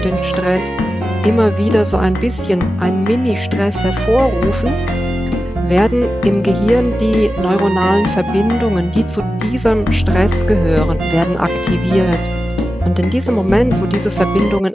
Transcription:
Already playing: F3 G#3 C#4 F4
0.10 C#2 F3 F4 C#5 F5, high conga
0.33 muted steel-string acoustic guitar stroke, high bongo, high conga
0.55 G#3 C#4 F4 G#4 A#4, high bongo, high conga, claves
0.78 F#2 F3 G#3 C#4 F4, high bongo, low bongo, high conga
1.01 F#3 G#3 C#4 F4 F#4 C5 F#5, high bongo
1.23 F#3 G#3 C#4 F#4 G#4 C#5 F#5, high bongo, high conga, claves
1.47 high bongo, high conga
1.69 F#3 G#3 C#4 G#4 C#5, high bongo, high conga
1.92 C#2 F#3 F#4 F#5
2.15 muted steel-string acoustic guitar stroke, high bongo, high conga, claves
2.38 F2 G#3 C#4 G#4 C#5, high bongo, high conga
2.60 F#2 F#3 G#3 C#4 G#4, high bongo, low bongo, high conga
2.82 F#3 G#3 C#4 F#4 G#4 F#5, high conga
3.05 F#3 A#3 D#4 F#4, high bongo, high conga, claves
3.29 A#3 A#4 D#5, high bongo, high conga
3.51 F#3 A#3 D#4 F#4, high bongo, high conga, claves
3.74 A#1 F#3 F#4 F#5, high conga
3.97 D#5, muted steel-string acoustic guitar stroke, high bongo, high conga
4.19 A#3 D#4 F#4 A#4 C#5 D#5, high bongo, high conga, claves
4.42 F1 F#3 A#3 D#4 F#4, high bongo, low bongo, high conga
4.65 F3 A#3 D#4 F4 F#4 D#5 F5, high bongo
4.87 C3 F3 A3 C4 F4 F5, high bongo, high conga, claves
5.10 high bongo, high conga
5.32 F3 A3 C4 F4 A4 C5, high bongo, high conga
5.55 C2 F3 F4 F5
5.78 muted steel-string acoustic guitar stroke, high bongo, high conga, claves
6.01 F3 A3 C4 F4 A4 C5, high bongo, high conga
6.23 A#1 F3 A3 C4 F4, high bongo, low bongo, high conga
6.45 F3 A3 C4 F4 F5, high conga
6.68 F3 A#3 C#4 F4 C#5, high bongo, high conga, claves
6.91 A#3 A#4 C#5, high bongo, high conga
7.13 F3 A#3 C#4 F4, high bongo, high conga, claves
7.36 F2 F3 F4 F5, high conga
7.59 A#5, muted steel-string acoustic guitar stroke, high bongo, high conga
7.82 A#3 C#4 F4 A#4 C#5, high bongo, high conga, claves
8.04 D#2 F3 A#3 C#4 F4 G#5, high bongo, low bongo, high conga
8.27 F#3 A#3 C#4 F4 F#4 F#5, high bongo, high conga
8.50 D#3 F#3 A#3 D#4 F#4 F#5, high bongo, high conga, claves
8.73 high bongo, high conga
8.96 D#3 A#3 D#4 F#4 A#4 D#5, high bongo, high conga
9.19 A#1 F#3 F#4 F#5
9.41 muted steel-string acoustic guitar stroke, high bongo, high conga, claves
9.63 F#1 A#3 D#4 F#4 A#4 D#5, high bongo, high conga
9.86 F1 D#3 A#3 D#4 F#4, high bongo, low bongo, high conga
10.09 F3 A#3 D#4 F4 F#4 F5, high conga
10.31 C3 F3 A3 C4 F4, high bongo, high conga, claves
10.54 A3 A4 C5, high bongo, high conga
10.77 F3 A3 C4 F4, high bongo, high conga, claves
10.99 C2 F3 F4 F5, high conga
11.22 C#5, muted steel-string acoustic guitar stroke, high bongo, high conga
11.45 F3 A3 C4 F4 A4 C5, high bongo, high conga, claves
11.67 A#1 F3 A3 C4 F4, high bongo, low bongo, high conga
11.89 F3 A3 C4 F4 D#5 F5, high bongo, high conga
12.12 F3 A#3 C#4 F4 F5, high bongo, high conga, claves
12.36 high bongo, high conga
12.57 F3 A#3 C#4 F4 A#4 C#5, high bongo, high conga
12.80 F2 F3 F4 F5
13.03 muted steel-string acoustic guitar stroke, high bongo, high conga, claves
13.26 A#3 C#4 F4 A#4 C#5, high conga
13.48 A#1 F3 A#3 C#4 F4, high conga
13.71 F3 A#3 C#4 F4 F5, low bongo, high conga
13.94 F3 A#3 C#4 F4, high bongo, high conga, claves, maracas
14.16 F3 F4 F5 C#6, high bongo, high conga, maracas
14.39 F3 A#3 C#4 F4 A#4 C#5 C6, high bongo, high conga, claves, maracas

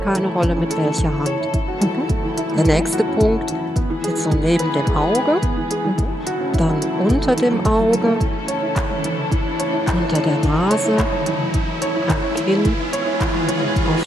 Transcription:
Already playing: F#1 C#3 E3 A3 E4 A4, riser
0.00 C#5
0.15 E3, closed hi-hat
0.42 C#4, kick, closed hi-hat
0.57 E3
0.70 A4, closed hi-hat
0.85 E3
0.98 E3, kick, closed hi-hat
1.26 C#5, closed hi-hat
1.40 E4
1.53 F#1 F#3 A3 E4, kick, closed hi-hat
1.68 F#4
1.82 E3, closed hi-hat
2.09 A3, kick, closed hi-hat
2.23 E3
2.38 E4, closed hi-hat
2.52 E3
2.65 E3, kick, closed hi-hat
2.93 F#4, closed hi-hat
3.07 C#4
3.20 E4, kick, closed hi-hat
3.35 F#4
3.48 E3, closed hi-hat
3.75 F#1 E3 G#3 B3 G#4 B4, kick, closed hi-hat
3.90 E3
4.04 G#4, closed hi-hat
4.18 E3
4.31 E3, kick, closed hi-hat
4.59 B4, closed hi-hat
4.74 E4
4.87 G#4, kick, closed hi-hat
5.01 B4
5.15 E3, closed hi-hat
5.42 B3, kick, closed hi-hat
5.57 E3
5.71 G#4, closed hi-hat
5.84 E3
5.98 F#1 C#3 E3 F#3 A3 E4 A4, kick, closed hi-hat
6.26 F#4, closed hi-hat
6.40 C#4
6.54 E4, kick, closed hi-hat
6.68 F#4
6.82 E3, closed hi-hat
7.09 A3, kick, closed hi-hat
7.24 E3
7.37 E3, closed hi-hat
7.51 F#3
7.65 A3, kick, closed hi-hat
7.79 F#3
7.92 F#3, closed hi-hat
8.06 A3
8.20 F#1 E3 E4, kick, closed hi-hat
8.48 C#5, closed hi-hat
8.62 E4
8.75 C#5, kick, clap, closed hi-hat
8.90 C#5, mid tom
9.04 E3, closed hi-hat, mid tom
9.31 E3, kick, closed hi-hat
9.59 C#5, closed hi-hat
9.73 E4
9.87 C#5, kick, clap, closed hi-hat
10.01 C#5
10.15 E3, closed hi-hat
10.43 F#1 E3 F#3 E4, kick, closed hi-hat
10.71 C#5, closed hi-hat
10.84 E4
10.98 C#5, kick, clap, closed hi-hat
11.12 C#5, mid tom
11.26 E3, closed hi-hat, mid tom
11.54 E3, kick, closed hi-hat
11.82 C#5, closed hi-hat
11.96 E4
12.09 C#5, kick, clap, closed hi-hat
12.23 C#5
12.37 E3, closed hi-hat
12.65 E3 G#3 B3 G#4 B4, kick, closed hi-hat
12.93 C#5, closed hi-hat
13.07 E4
13.20 E3, kick, clap, closed hi-hat
13.35 mid tom
13.48 C#5, closed hi-hat, mid tom
13.62 E4
13.76 E3, kick, closed hi-hat

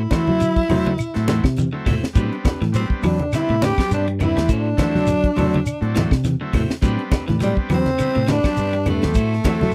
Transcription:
Already playing: E4
0.11 E3 F#3 A3 C4 E4 F#4 C5, kick, snare, closed hi-hat, high conga, claves, shekere
0.27 F#3, high conga
0.40 D3, closed hi-hat, shekere
0.56 kick, closed hi-hat
0.69 C3 F#3 A3 C4 E4 F#4 C5, open hi-hat, high conga, low conga, claves, shekere
0.85 D3, closed hi-hat, high conga
0.98 closed hi-hat, claves, shekere
1.14 A2 F#3 A3 C4 E4, snare, closed hi-hat
1.27 E3 A3 E4 F#4 C5, snare, closed hi-hat, high conga, shekere
1.44 C3, kick, snare, claves
1.57 E3, closed hi-hat, high conga, shekere
1.72 D3 F#3 A3 C4 E4
1.86 A2 C3 A3 E4 F#4 C5, kick, open hi-hat, high conga, low conga, claves, shekere
2.03 muted fingered electric bass stroke, snare
2.13 A2 F#3 G3 B3 C4 D4 G4 B4, kick, closed hi-hat, shekere
2.32 closed hi-hat
2.44 C4 D4 G4 B4, muted fingered electric bass stroke, kick, snare, closed hi-hat, high conga, claves, shekere
2.61 A2 E3, snare, closed hi-hat
2.72 F#3 G3 B3 C4 D4, closed hi-hat, shekere
2.77 C4
2.90 muted fingered electric bass stroke, kick
3.02 E3 F#3 C4 D4 G4 B4, open hi-hat, high conga, low conga, claves, shekere
3.19 closed hi-hat, high conga
3.33 D3 G3 B3 C4 D4 E4, muted fingered electric bass stroke, snare, closed hi-hat, claves, shekere
3.49 A2 C3, closed hi-hat
3.61 D3 C4 D4 G4 B4, snare, closed hi-hat, high conga, shekere
3.65 G4
3.78 F#3 G3 B3 C4 D4, kick, snare, closed hi-hat, claves
3.91 G2 D4, closed hi-hat, shekere
4.08 G3, closed hi-hat
4.19 C4 D4 E4 G4 B4, closed hi-hat, high conga, low conga, claves, shekere
4.25 E4
4.35 E2 G3 A3 B3 C4 D4, snare, closed hi-hat
4.48 A2 A3 E4 F#4 C5, kick, closed hi-hat, shekere
4.53 D4
4.77 E3 F#3 A3 C4 E4 F#4 C5, kick, snare, closed hi-hat, high conga, claves, shekere
4.95 F#3, snare, high conga
5.07 D3, snare, closed hi-hat, low conga, shekere
5.24 kick, closed hi-hat
5.36 C3 F#3 A3 C4 E4 F#4 C5, open hi-hat, high conga, low conga, claves, shekere
5.53 D3, closed hi-hat, high conga
5.66 closed hi-hat, claves, shekere
5.81 A2 F#3 A3 C4 D4, closed hi-hat
5.95 E3 A3 E4 F#4 C5, snare, closed hi-hat, high conga, low conga, shekere
6.11 C3, kick, snare, claves
6.24 E3, snare, closed hi-hat, high conga, shekere
6.41 D3 F#3 A3 C4 E4
6.53 A2 C3 A3 E4 F#4 C5, kick, open hi-hat, high conga, low conga, claves, shekere
6.70 muted fingered electric bass stroke, snare
6.81 A2 F#3 G3 B3 C4 D4 G4 B4, kick, snare, closed hi-hat, shekere
6.99 closed hi-hat
7.11 C4 D4 G4 B4, muted fingered electric bass stroke, kick, snare, closed hi-hat, high conga, claves, shekere
7.27 A2 E3 D4 G4 B4, snare, closed hi-hat, high conga
7.40 F#3 G3 B3 C4 D4, snare, closed hi-hat, shekere
7.57 muted fingered electric bass stroke, kick
7.69 E3 F#3 C4 D4 G4 B4, snare, open hi-hat, high conga, low conga, claves, shekere
7.74 C4
7.86 snare, closed hi-hat, high conga
7.99 D3 G3 B3 C4 E4, muted fingered electric bass stroke, closed hi-hat, claves, shekere
8.15 A2 C3, closed hi-hat
8.27 D3 D4 G4 B4, muted clean electric guitar stroke, snare, closed hi-hat, high conga, shekere
8.43 F#3 G3 B3 C4 D4, kick, snare, closed hi-hat, claves
8.57 G2, closed hi-hat, shekere
8.73 G3, closed hi-hat
8.86 A3 C4 D4 G4 B4, closed hi-hat, high conga, low conga, claves, shekere
9.02 E2 F#3 G3 B3 C4 D4, snare, closed hi-hat
9.14 A2 E4 F#4 C5, muted clean electric guitar stroke, kick, closed hi-hat, shekere
9.33 snare
9.44 E3 F#3 A3 C4 E4 F#4 C5, kick, snare, closed hi-hat, high conga, claves, shekere
9.61 F#3 E4 F#4 C5, snare, high conga

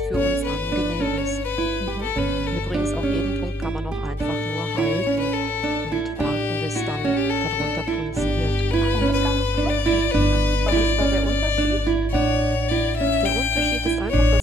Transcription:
0.13 G1 C#4 C#5
0.45 B4
0.72 D4
1.00 C#4 A4
1.18 C#5
1.45 B4
1.58 E4
1.87 G4
2.02 A4
2.16 G1 C#4 B4
2.47 A4
2.74 D4 G4
3.03 C#4
3.62 E4
3.92 G4
4.20 A1 D4 A4
4.77 E4 C#5
5.07 C#4
5.19 B4
5.33 A4
5.63 D4
5.92 E4
6.17 A1 D4 G4
6.75 E4 F#4
7.04 C#4
7.17 G4
7.30 A4
7.60 D4
7.87 E4
8.15 G1 D4 G4
8.71 E4 B4
9.01 C#4
9.13 B4
9.57 D4
9.69 D5
9.86 E4
10.11 G1 D4 B4
10.68 E4 D5
11.00 C#4
11.26 D5
11.58 D4
11.87 E4
12.11 A1 D4 C#5 F#5
12.68 E4 D5
12.97 C#4 E5
13.25 G5
13.57 D4
13.86 E4
14.10 A1 D4 C#5

